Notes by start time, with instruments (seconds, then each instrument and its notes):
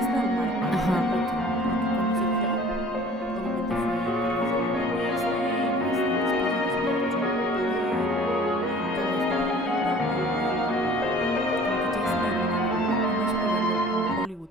Already playing: grand piano F#2 C#3 A#3 F#4, cello A#3, viola A#4, violin A#4 F#5
0.13 grand piano C#5
0.38 grand piano A#4
0.43 cello G#3
0.61 grand piano D#2, cello A#3, viola C5, violin F#5
0.87 grand piano C4
1.12 grand piano F#4 C5
1.38 grand piano F2, cello A3, violin C5 F5, viola C5
1.64 grand piano C3
1.91 grand piano C4
2.17 grand piano F4, violin F5
2.44 grand piano C5
2.58 violin D#5
2.69 grand piano F4
2.95 grand piano C5, violin C#5
3.22 grand piano F4
3.46 grand piano C4
3.54 violin C5
3.70 grand piano A#2, cello A#3, viola F4, violin F4 C#5
3.88 grand piano F4
4.06 grand piano F#4, viola G#4
4.24 grand piano F4
4.41 grand piano A#3, cello C#4, violin F4, viola A#4
4.59 grand piano F3
4.75 cello C4, grand piano C#5, violin D#5
4.92 grand piano A#4
5.09 viola F4, grand piano C#5, violin F5
5.27 grand piano A#4
5.31 violin C#5
5.45 grand piano F4, violin D#5
5.63 grand piano A#3, violin C#5
5.81 grand piano F#2, violin D#4 D#5, viola F#4
5.98 grand piano F#4
6.16 grand piano G#4, viola A#4
6.33 grand piano F#4
6.51 grand piano A#3, cello A#3, violin C#4
6.69 grand piano C#3
6.87 violin C#5, grand piano C#5
7.04 grand piano A#4
7.22 violin F#4 A#4, viola G#4, grand piano C#5
7.39 grand piano A#4
7.56 grand piano F#4, viola F#4
7.75 grand piano A#3
7.92 grand piano F2, cello G#3, violin F4 C#5, viola G#4
8.10 grand piano G#4
8.27 grand piano A#4
8.46 grand piano G#4
8.62 grand piano G#3, cello C4, violin D#4 D#5, viola A#4
8.79 grand piano F3
8.97 grand piano C#5
9.14 grand piano G#4
9.30 violin C#4 F5, viola G#4, grand piano C#5
9.49 grand piano G#4, violin G#5
9.66 grand piano G#3, violin F#5
9.81 grand piano F3
10.00 grand piano D#2, cello A#3, violin C4 F5, viola A#4
10.17 grand piano F#4
10.35 violin D#4, grand piano G#4
10.50 grand piano F#4
10.66 cello A#3, grand piano A#3, viola F#4, violin F#4 D#5
10.84 grand piano A#2
11.02 violin F4, viola G#4, grand piano C5
11.21 grand piano A#4
11.35 cello C4, violin D#4, viola A#4, grand piano C5
11.52 grand piano A#4
11.69 grand piano F#4, viola C5
11.87 grand piano A#3
12.03 grand piano F2, cello A3, violin D#4 F5
12.22 grand piano F4, violin D#5
12.38 grand piano F#4, violin F5
12.55 grand piano F4, violin F#5
12.70 grand piano A3, viola A4, violin A5
12.88 grand piano C3, violin A#5
13.03 grand piano D#5, violin C6
13.21 grand piano A4
13.38 viola F4, grand piano D#5
13.55 grand piano A4
13.69 viola A4
13.74 grand piano F4
13.91 grand piano A3
14.05 cello F3, violin C#4 A#5, viola A#4
14.09 grand piano F#2